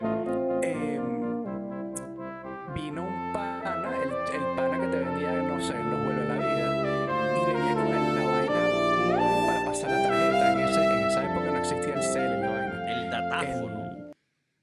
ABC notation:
X:1
M:6/8
L:1/16
Q:3/8=85
K:F
V:1 name="Cornet"
_e2 e2 e2 d2 d2 d2 | c2 c2 c2 c2 c2 c2 | A6 e2 c2 d2 | c4 B2 A6 |
A6 e4 d2 | c4 B2 A6 | d6 a4 z2 | g2 e2 f2 e6 |
A6 e2 f2 g2 | f8- f2 z2 |]
V:2 name="Trumpet"
F2 F2 F2 F2 F2 F2 | E2 E2 E2 E2 G2 F2 | A6 e2 c2 d2 | c4 B2 A6 |
A6 e4 d2 | c4 B2 A6 | d6 a4 z2 | g2 e2 f2 e6 |
A6 e2 f2 g2 | f8- f2 z2 |]
V:3 name="French horn"
F6 D6 | E8- E z3 | C6 C6 | C6 C6 |
F3 G3 A3 G3 | F6 F6 | G12 | G6 G6 |
F6 G6 | A8- A2 z2 |]
V:4 name="Euphonium"
A,2 C4 B,6 | G,6 z6 | z6 C6- | C6 D2 C2 E2 |
F2 F2 D2 E6 | F6 E2 D2 C2 | D2 E2 F2 D2 E2 D2 | E8- E2 z2 |
D6 C6 | A,6 C2 A,2 D2 |]
V:5 name="Tuba" clef=bass
A,,,2 A,,,2 A,,,2 B,,,2 B,,,2 B,,,2 | C,,2 C,,2 C,,2 C,,2 C,,2 C,,2 | F,,6 E,,6 | F,,12 |
D,,6 ^C,,6 | D,,12 | B,,,12 | C,,12 |
F,,6 C,,6 | F,,8- F,,2 z2 |]